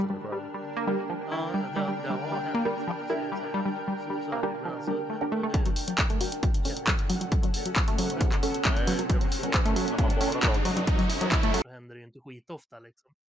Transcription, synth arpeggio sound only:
0.10 G3
0.32 G3
0.54 G3
0.77 A#3
0.87 G3
1.10 F3
1.32 E4
1.54 G3
1.76 G3
1.88 G3
2.10 G3
2.32 G3
2.54 A#3
2.65 G3
2.87 F3
3.10 E4
3.32 G3
3.54 G3
3.66 G3
3.88 G3
4.10 G3
4.32 A#3
4.43 G3
4.65 F3
4.87 G3
5.10 A3
5.32 A3
5.43 A3
5.66 F#3
5.88 F#3
6.10 A3
6.21 F#3
6.43 F3
6.65 C#4
6.87 F#3
7.10 F#3
7.21 F#3
7.43 F#3
7.66 F#3
7.88 A3
7.99 F#3
8.21 F3
8.43 C#4
8.65 F#3
8.87 F#3
8.99 F#3
9.21 F#3
9.43 F#3
9.66 A3
9.76 F#3
9.98 F3
10.21 C#4
10.43 F#3
10.65 F#3
10.77 F#3
10.99 F#3
11.21 F#3
11.43 A3
11.54 F#3

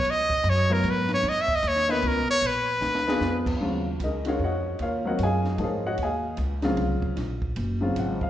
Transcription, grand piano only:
0.70 F#3 B3 E4 A#4
1.88 B3 E4 A#4 D#5
3.07 B3 D4 F4 G#4
3.61 C#3 F#3 C4 F4
4.04 D#4 G#4 A#4 D#5
4.25 D#3 G#3 C#4 F4 F#4 A#4 C#5 F5
4.44 F#4 C#5 D#5 F#5
4.82 F4 A#4 C#5 F5
5.05 F#3 C4 F4 F#4 A#4 C#5 D#5 F#5
5.23 G#4 D#5 F5 G#5
5.59 F3 A#3 D#4 G#4
5.63 F4 A#4 C#5 F5
5.86 F#4 C#5 D#5 F#5
6.03 G#4 D#5 F5 G#5
6.63 C#3 F#3 C4 F4
7.81 C#3 F#3 C4 F4
7.99 F#5
8.23 F5

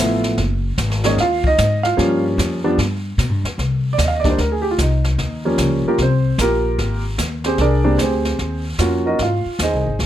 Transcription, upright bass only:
Already playing: A1
0.38 F#1
0.78 G#1
1.18 D#2
1.58 G#2
1.98 G2
2.38 F2
2.78 G2
3.18 B2
3.29 G2
3.44 F2
3.58 C2
3.98 D#2
4.38 D2
4.78 C2
5.18 D#2
5.58 C#2
5.85 muted upright bass stroke
5.98 C2
6.38 A#1
6.78 G#1
7.18 D#2
7.59 C2
7.98 D2
8.39 D#2
8.78 F2
9.19 G#2
9.46 muted upright bass stroke
9.59 D#2
9.73 C2
9.86 G#1
9.99 C#2

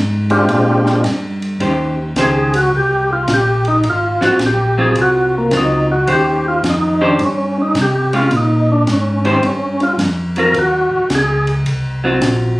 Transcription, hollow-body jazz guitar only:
1.60 D#3 C#4 G4 C5
2.17 D#3 C#4 G4 C5
4.21 F#3 C4 F4
4.78 F#3 C4 F4
5.52 F#3 C4 F4
6.07 D#3 C#4 G4 C5
7.01 D#3 C#4 G4 C5
8.13 G#3 C#4 F4
9.25 D#3 C#4 G4 C5
10.37 F#3 C4 F4
12.04 F#3 C4 F4

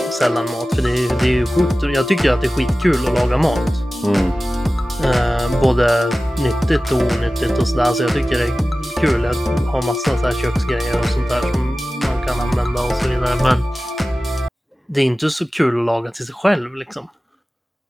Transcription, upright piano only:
0.00 E4 G4 C5 E5
0.23 E4 G4 C5 E5
1.10 F4 A4 C5 D5
1.21 F4 A4
1.59 F4 A4 C5 D5
2.20 F4 A4 A#4 F5
3.06 F4 A4 A#4 D5
3.18 F4 A4 A#4 D5
3.56 F4 A4 A#4 C5
4.16 F4 A4 C5 F5
5.03 F4 A4 C5 E5
5.15 F4 E5
5.52 F4 A4 C5 D5
6.13 E4 G4 C5 E5
7.00 E4 G4 C5 D5
7.11 E4 D5
7.49 E4 G4 C5 D5
8.10 E4 G4 C5 E5
8.96 F4 A4 C5 D5
9.08 F4
9.46 F4 A4 C5 D5
10.06 F4 A4 A#4 F5
10.93 F4 A4 A#4 D5
11.05 A4 A#4
11.43 F4 A4 A#4 C5
12.03 F4 A4 C5 F5
12.90 F4 A4 C5 E5
13.01 F4 A4 C5 E5
13.39 F4 A4 C5 D5
14.00 E4 G4 C5 E5

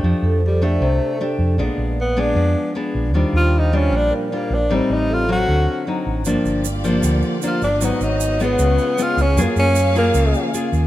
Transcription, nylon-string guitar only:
Already playing: A3 D4 G4
0.04 F3
0.62 A3 D4 G4
0.82 C3
1.20 A3 D4 G4
1.58 A#2 G#3 B3 D4
2.17 G#3 B3 D4
2.36 F3
2.75 G#3 B3 D4
3.14 D#3 G3 D4 F4
3.73 G3 D4 F4
3.92 A#2
4.32 G3 D4 F4
4.70 A2 G3 C4 D#4
5.29 F#3 C4
5.48 D3
5.87 F#3 C4 D#4
6.26 G2 F3 A#3 D4
6.84 F3 A#3 D4
7.03 D3
7.43 F3 A#3 D4
7.81 G#2 F#3 B3 D#4
8.40 G#3 B3 F4
8.59 C#3
8.98 G#3 B3 F4
9.37 F#3 A#3 F4 G#4
9.96 A#3 F4 G#4
10.15 C#3
10.54 A#3 F4 G#4

